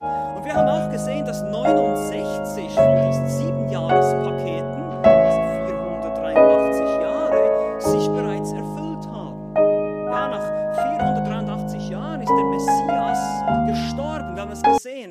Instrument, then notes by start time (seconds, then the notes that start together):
grand piano
Already playing: D#2 D#4 A#4 C#5 F5 G#5
0.54 G#1 D#5 F#5
1.65 D#4 G#4 C#5 F5
2.77 F#1 C#5 E5
3.89 F#4 G#4 C#5 F#5
5.04 A1 C#5 E5
6.36 C#4 G#4 B4 D#5
7.31 A4 C#5
7.84 G#1 D#4 G#4
9.56 D#4 G#4 D#5
10.07 F#5 B5
10.12 D#6 G#6
10.78 F5
10.99 G#1 F#5
12.27 C#4 A#4 B5
12.68 G#5
12.89 F5
13.08 F#5
13.48 D#2 F5
14.64 C#4 A#4 G#5